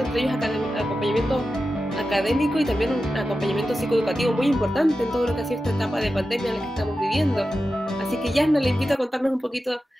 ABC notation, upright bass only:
X:1
M:4/4
L:1/8
Q:"Swing" 1/4=161
K:G
V:1 name="Upright bass" clef=bass
D,, z F,, A,, B,, z A,,, z | G,,, z B,,, D,, E,, z C,, z | D,, z F,, A,, B,, z D, z | G,,, z B,,, D,, E,, z G,, z |
G,,, z B,,, D,, E,, z G,, z | G,,, z B,,, D,, E,, z G,, z |]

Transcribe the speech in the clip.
Entre ellos acompañamiento académico y también un acompañamiento psicoeducativo muy importante en todo lo que ha sido esta etapa de pandemia en la que estamos viviendo. Así que Yasna le invito a contarnos un poquito